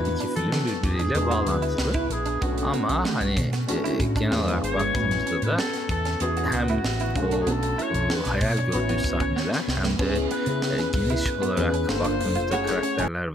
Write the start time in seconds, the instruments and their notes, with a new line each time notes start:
Already playing: fingered electric bass E2, grand piano E3 B3 D4 F#4, alto saxophone B4
0.04 muted clean electric guitar stroke, closed hi-hat
0.20 clean electric guitar D4, closed hi-hat
0.36 fingered electric bass E3, alto saxophone A4, closed hi-hat
0.52 clean electric guitar B3, snare
0.67 muted clean electric guitar stroke, snare, closed hi-hat
0.83 fingered electric bass E2, alto saxophone G#4, kick, closed hi-hat
0.99 clean electric guitar D4, closed hi-hat
1.14 fingered electric bass E2, grand piano G#3 B3 D4 E4, closed hi-hat
1.22 grand piano F#4
1.31 clean electric guitar F#4, closed hi-hat
1.46 fingered electric bass D2, alto saxophone B4, muted clean electric guitar stroke, closed hi-hat
1.62 clean electric guitar E4, closed hi-hat
1.78 fingered electric bass C#2, snare
1.94 clean electric guitar E4, kick, closed hi-hat
2.10 fingered electric bass A#1, alto saxophone G#4, muted clean electric guitar stroke, closed hi-hat
2.26 clean electric guitar D4, closed hi-hat
2.42 fingered electric bass B1, grand piano A3 C#4 D4 F#4, clean electric guitar B3, alto saxophone F#4, kick, closed hi-hat
2.57 muted clean electric guitar stroke, closed hi-hat
2.73 clean electric guitar B3, closed hi-hat
2.89 fingered electric bass B1, closed hi-hat
3.05 clean electric guitar A3, snare
3.20 fingered electric bass B1, muted clean electric guitar stroke, closed hi-hat
3.37 fingered electric bass B2, kick, closed hi-hat
3.53 clean electric guitar B3, snare, closed hi-hat
3.67 grand piano A3 C#4 D4 F#4, closed hi-hat
3.84 clean electric guitar E4, closed hi-hat
4.00 fingered electric bass A2, muted clean electric guitar stroke, kick, closed hi-hat
4.16 clean electric guitar D4, kick, closed hi-hat
4.31 fingered electric bass E2, grand piano G#3 B3 D4 F4, clean electric guitar B3, snare
4.48 closed hi-hat
4.63 fingered electric bass G#1, alto saxophone C#5, muted clean electric guitar stroke, closed hi-hat
4.79 clean electric guitar G#3, closed hi-hat
4.94 fingered electric bass A1, clean electric guitar A3, grand piano B3 C#4 E4 F#4, kick, closed hi-hat
5.11 muted clean electric guitar stroke, snare, closed hi-hat
5.26 clean electric guitar C#4, closed hi-hat
5.42 fingered electric bass A2, alto saxophone B4, closed hi-hat
5.58 clean electric guitar B3, alto saxophone A4, snare
5.74 muted clean electric guitar stroke, snare, closed hi-hat
5.89 fingered electric bass E2, alto saxophone A4, kick, closed hi-hat
6.05 clean electric guitar C#4, snare, closed hi-hat
6.20 fingered electric bass E2, grand piano B3 C#4 E4 F#4, alto saxophone G#4, closed hi-hat
6.37 clean electric guitar F#4, closed hi-hat
6.52 fingered electric bass C#2, alto saxophone F#4, muted clean electric guitar stroke, closed hi-hat
6.68 clean electric guitar E4, closed hi-hat
6.84 fingered electric bass A1, snare
7.00 clean electric guitar E4, closed hi-hat
7.15 fingered electric bass B1, grand piano A3 C#4 D4 F4, muted clean electric guitar stroke, kick, closed hi-hat
7.22 grand piano F#4
7.31 clean electric guitar D4, closed hi-hat
7.42 alto saxophone G#4
7.47 fingered electric bass B1, clean electric guitar B3, closed hi-hat
7.51 alto saxophone A4
7.63 muted clean electric guitar stroke, closed hi-hat
7.78 clean electric guitar E4, alto saxophone C#5, closed hi-hat
7.94 fingered electric bass B1, closed hi-hat
8.10 clean electric guitar D4, snare
8.14 alto saxophone B4
8.25 fingered electric bass B1, muted clean electric guitar stroke, snare, closed hi-hat
8.37 alto saxophone C5
8.41 fingered electric bass B2, alto saxophone C#5, kick, open hi-hat
8.57 clean electric guitar D4, closed hi-hat
8.72 fingered electric bass A1, grand piano B3 C#4 E4 F#4, closed hi-hat
8.89 clean electric guitar B3, closed hi-hat
9.04 fingered electric bass C#2, muted clean electric guitar stroke, kick, closed hi-hat
9.20 clean electric guitar C#4, kick, closed hi-hat
9.36 clean electric guitar B3, snare
9.53 snare
9.68 fingered electric bass C2, muted clean electric guitar stroke, snare
9.83 clean electric guitar A3, snare
9.99 fingered electric bass C#2, grand piano B3 C#4 E4 G#4, clean electric guitar C#4, kick, crash
10.15 muted clean electric guitar stroke, closed hi-hat
10.31 clean electric guitar B3, alto saxophone B4, closed hi-hat
10.46 fingered electric bass C#3, grand piano B3 C#4 E4 G#4, closed hi-hat
10.62 snare
10.78 clean electric guitar C#4, snare, closed hi-hat
10.93 fingered electric bass C#2, alto saxophone B4, muted clean electric guitar stroke, kick, open hi-hat
11.10 clean electric guitar E4, closed hi-hat
11.26 kick, closed hi-hat
11.42 clean electric guitar B3, closed hi-hat
11.57 fingered electric bass E2, grand piano B3 C#4 E4 G#4, muted clean electric guitar stroke, closed hi-hat
11.74 clean electric guitar C#4, closed hi-hat
11.88 fingered electric bass G1, grand piano A#3 D4 F4 A4, alto saxophone C5, snare
12.04 clean electric guitar D4, closed hi-hat
12.20 fingered electric bass F1, muted clean electric guitar stroke, open hi-hat
12.35 clean electric guitar F4, closed hi-hat
12.51 fingered electric bass F#1, grand piano A3 C#4 E4 G#4, clean electric guitar F#4, alto saxophone C#5, closed hi-hat
12.67 muted clean electric guitar stroke, snare, closed hi-hat
12.83 clean electric guitar C#4, closed hi-hat
12.98 fingered electric bass F#1, grand piano A3 C#4 E4 G#5, closed hi-hat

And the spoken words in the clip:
iki film birbiriyle bağlantılı. Ama hani e, genel olarak baktığımızda da hem o, o hayal gördüğü sahneler hem de e, geniş olarak baktığımızda karakterler